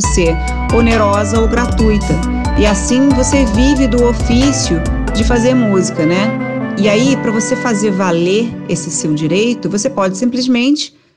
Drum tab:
HH |x-----x-----x-----x-----x-----x-----x-----x-x-x-|x-----o-----x-----x-----x-----x-----x-----x-x-x-|x-----x-----x-----x-----x-----x-----x-----x-x-x-|------------------------------------------------|
CP |------------------------x-----------------------|------------------------x-----------------------|------------------------x-----------------------|------------------------------------------------|
SD |------------------------------------------r-----|------------------------------------------r-----|------------------------------------------r-----|------------------------------------------------|
BD |o-----------------o--o--------------o--------o--|o-----------------o--o--------------o-----o-----|o-----------------o--o--------------o--------o--|------------------------------------------------|

HH |------------------------------------------------|------------------------------------------------|
CP |------------------------------------------------|------------------------------------------------|
SD |------------------------------------------------|------------------------------------------------|
BD |------------------------------------------------|------------------------------------------------|